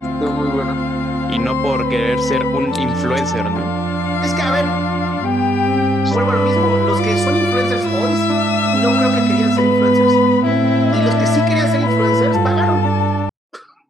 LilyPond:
<<
  \new Staff \with { instrumentName = "Violin" } { \time 3/4 \key d \dorian \tempo 4 = 69 f''4. c'''8 b''4 | a''4 f''2 | g''4 b''4 d'''4 | e'''2 b''4 |
e''4. b''8 a''4 | }
  \new Staff \with { instrumentName = "Violin" } { \time 3/4 \key d \dorian f'4. c''8 b'4 | a'4 f'2 | g'4 b'4 d''4 | e''2 b'4 |
e'4. b'8 a'4 | }
  \new Staff \with { instrumentName = "Viola" } { \time 3/4 \key d \dorian c'2. | d'4 d'2 | b8 c'8 d'8 e'8 f'8 f'8 | e'8 d'8 c'8 b8 b4 |
c'8 d'8 e'8 e'8 f'8 d'8 | }
  \new Staff \with { instrumentName = "Cello" } { \clef bass \time 3/4 \key d \dorian d,2. | f,2. | g,2. | gis,2. |
a,2 g,4 | }
>>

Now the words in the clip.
Está muy bueno y no por querer ser un influencer, ¿no? Es que, a ver, vuelvo a lo mismo. Los que son influencers hoy no creo que querían ser influencers. Y los que sí querían ser influencers pagaron.